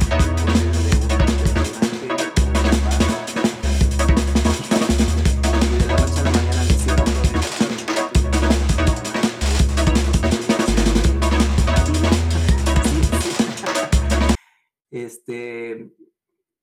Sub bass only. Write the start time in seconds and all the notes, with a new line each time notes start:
0.11 D#2
0.19 E2
0.92 C#2
1.55 D#2
2.37 C#2
3.00 D#2
3.63 C#2
3.81 C#2
4.44 D#2
4.89 C#2
5.07 D#2
5.25 C#2
5.89 D#2
5.98 E2
6.70 C#2
7.34 D#2
8.15 C#2
8.78 D#2
9.41 C#2
9.60 C#2
10.23 D#2
10.67 G#1
11.05 C#2
11.67 D#2
11.77 E2
12.49 C#2
13.12 D#2
13.93 C#2